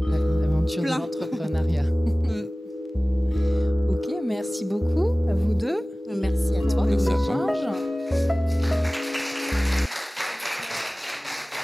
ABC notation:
X:1
M:4/4
L:1/16
Q:"Swing 16ths" 1/4=73
K:C#m
V:1 name="Upright piano"
z16 | z16 | z2 B2 d3 c e2 d2 z4 |]
V:2 name="Vibraphone"
[DEGB]16 | [DEGB]12- [DEGB]2 [DEGB]2 | [CEGB]16 |]
V:3 name="Sub bass" clef=bass
C,,3 z4 D,,4 z3 ^B,,,2 | C,,3 z4 D,,4 z3 ^B,,,2 | C,,3 z4 D,,4 z3 ^B,,,2 |]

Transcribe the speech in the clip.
L'aventure de l'entrepreneuriat. Mm. ok, merci beaucoup à vous deux. Merci à pour toi. Merci à toi.